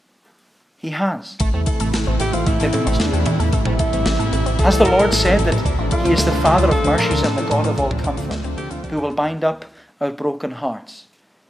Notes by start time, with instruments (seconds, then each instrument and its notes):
1.40 analog synth bass A1, analog synth pad C3 E3 A3 E4, overdriven electric guitar A3, synth arpeggio sound A3, kick, closed hi-hat
1.54 analog synth bass E2, overdriven electric guitar A3, synth arpeggio sound C4
1.66 synth arpeggio sound E4, overdriven electric guitar A4, kick, closed hi-hat
1.80 analog synth bass A1, overdriven electric guitar A3, synth arpeggio sound A4, closed hi-hat
1.93 analog synth bass A1, synth arpeggio sound A3, overdriven electric guitar E4, snare, closed hi-hat
2.07 analog synth bass A1, overdriven electric guitar A3, synth arpeggio sound C4
2.20 analog synth bass A1, synth arpeggio sound A3, overdriven electric guitar E4, alto saxophone G4, fm electric piano G5, closed hi-hat
2.33 analog synth bass A1, synth arpeggio sound C4, overdriven electric guitar E4, alto saxophone F4, fm electric piano F5, closed hi-hat
2.46 analog synth bass A1, overdriven electric guitar A3, synth arpeggio sound E4, alto saxophone E4, fm electric piano E5, kick, closed hi-hat
2.60 analog synth bass A1, overdriven electric guitar A3, synth arpeggio sound A4, closed hi-hat
2.73 synth arpeggio sound A3, overdriven electric guitar A4, closed hi-hat, mid tom
2.86 analog synth bass A1, overdriven electric guitar A3, synth arpeggio sound C4, closed hi-hat
3.00 analog synth bass E2, synth arpeggio sound A3, alto saxophone D4, overdriven electric guitar A4, fm electric piano D5, snare, closed hi-hat
3.13 analog synth bass E2, synth arpeggio sound C4, overdriven electric guitar A4, closed hi-hat
3.26 analog synth bass E2, overdriven electric guitar E4, synth arpeggio sound E4, closed hi-hat, mid tom
3.39 analog synth bass E2, overdriven electric guitar E4, synth arpeggio sound A4, closed hi-hat
3.53 analog synth bass A1, analog synth pad G3, synth arpeggio sound A3, overdriven electric guitar A3, kick, closed hi-hat
3.65 analog synth bass A1, overdriven electric guitar A3, synth arpeggio sound C4, mid tom
3.79 synth arpeggio sound A3, alto saxophone E4, overdriven electric guitar A4, fm electric piano E5, kick, closed hi-hat
3.93 analog synth bass A1, overdriven electric guitar A3, synth arpeggio sound C4, closed hi-hat
4.06 analog synth bass A1, overdriven electric guitar E4, synth arpeggio sound E4, snare, closed hi-hat
4.19 analog synth bass A1, overdriven electric guitar A3, synth arpeggio sound A4, closed hi-hat
4.33 analog synth bass A1, synth arpeggio sound A3, overdriven electric guitar E4, closed hi-hat
4.46 analog synth bass A1, synth arpeggio sound C4, overdriven electric guitar E4, closed hi-hat
4.59 analog synth bass C2, overdriven electric guitar A3, synth arpeggio sound A3, alto saxophone A4, fm electric piano A5, kick, closed hi-hat
4.72 analog synth bass C2, overdriven electric guitar A3, synth arpeggio sound C4, closed hi-hat
4.85 synth arpeggio sound E4, overdriven electric guitar A4, alto saxophone A#4, fm electric piano A#5, kick, closed hi-hat, mid tom
4.99 analog synth bass C2, overdriven electric guitar A3, synth arpeggio sound A4, closed hi-hat
5.12 analog synth bass A1, synth arpeggio sound A3, alto saxophone A4, overdriven electric guitar A4, fm electric piano A5, snare, closed hi-hat
5.25 analog synth bass A1, synth arpeggio sound C4, overdriven electric guitar A4, closed hi-hat
5.39 analog synth bass A1, synth arpeggio sound A3, overdriven electric guitar E4, closed hi-hat
5.52 analog synth bass A1, synth arpeggio sound C4, overdriven electric guitar E4, closed hi-hat, mid tom
5.65 analog synth bass D2, analog synth pad C3 F3 A3 D4, overdriven electric guitar D4, synth arpeggio sound D4, kick, closed hi-hat
5.78 analog synth bass A1, overdriven electric guitar D4, synth arpeggio sound F4
5.91 synth arpeggio sound A3, alto saxophone F4, overdriven electric guitar D5, fm electric piano F5, kick, closed hi-hat
6.05 analog synth bass D2, synth arpeggio sound C4, overdriven electric guitar D4, closed hi-hat
6.18 analog synth bass D2, synth arpeggio sound A3, overdriven electric guitar A4, snare, closed hi-hat
6.32 analog synth bass D2, synth arpeggio sound C4, overdriven electric guitar D4
6.45 analog synth bass D2, synth arpeggio sound D4, overdriven electric guitar A4, closed hi-hat
6.58 analog synth bass D2, synth arpeggio sound F4, overdriven electric guitar A4, closed hi-hat
6.71 analog synth bass D2, synth arpeggio sound A3, overdriven electric guitar D4, alto saxophone A4, fm electric piano A5, kick, closed hi-hat
6.84 analog synth bass D2, synth arpeggio sound C4, overdriven electric guitar D4, closed hi-hat
6.98 synth arpeggio sound A3, alto saxophone A#4, overdriven electric guitar D5, fm electric piano A#5, closed hi-hat, mid tom
7.11 analog synth bass D2, synth arpeggio sound C4, overdriven electric guitar D4, closed hi-hat
7.24 analog synth bass A2, synth arpeggio sound D4, alto saxophone A4, overdriven electric guitar D5, fm electric piano A5, snare, closed hi-hat
7.38 analog synth bass A2, synth arpeggio sound F4, overdriven electric guitar D5, closed hi-hat
7.51 analog synth bass A2, synth arpeggio sound A3, overdriven electric guitar A4, closed hi-hat, mid tom
7.64 analog synth bass A2, synth arpeggio sound C4, overdriven electric guitar A4, closed hi-hat
7.78 analog synth bass D2, synth arpeggio sound A3, analog synth pad C4, overdriven electric guitar D4, kick, closed hi-hat
7.91 analog synth bass D2, synth arpeggio sound C4, overdriven electric guitar D4, mid tom
8.04 synth arpeggio sound D4, overdriven electric guitar D5, kick, closed hi-hat
8.17 analog synth bass D2, overdriven electric guitar D4, synth arpeggio sound F4, closed hi-hat
8.31 analog synth bass D2, synth arpeggio sound A3, overdriven electric guitar A4, snare, closed hi-hat
8.44 analog synth bass D2, synth arpeggio sound C4, overdriven electric guitar D4, closed hi-hat
8.57 analog synth bass D2, synth arpeggio sound A3, alto saxophone G4, overdriven electric guitar A4, fm electric piano G5, closed hi-hat
8.71 analog synth bass D2, synth arpeggio sound C4, alto saxophone F4, overdriven electric guitar A4, fm electric piano F5, closed hi-hat
8.84 analog synth bass F2, synth arpeggio sound D4, overdriven electric guitar D4, alto saxophone G4, fm electric piano G5, kick, closed hi-hat
8.97 analog synth bass F2, overdriven electric guitar D4, synth arpeggio sound F4, closed hi-hat
9.10 synth arpeggio sound A3, overdriven electric guitar F4, alto saxophone A4, fm electric piano A5, kick, closed hi-hat, mid tom
9.24 analog synth bass F2, synth arpeggio sound C4, overdriven electric guitar D5, closed hi-hat
9.37 analog synth bass D2, synth arpeggio sound A3, overdriven electric guitar D4, snare, closed hi-hat
9.50 analog synth bass D2, synth arpeggio sound C4, overdriven electric guitar D4, closed hi-hat
9.63 analog synth bass D2, synth arpeggio sound D4, overdriven electric guitar D4, closed hi-hat
9.77 analog synth bass D2, synth arpeggio sound F4, overdriven electric guitar A4, closed hi-hat, mid tom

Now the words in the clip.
He has. Then we must do that. Has the Lord said that He is the Father of mercies and the God of all comfort, who will bind up our broken hearts?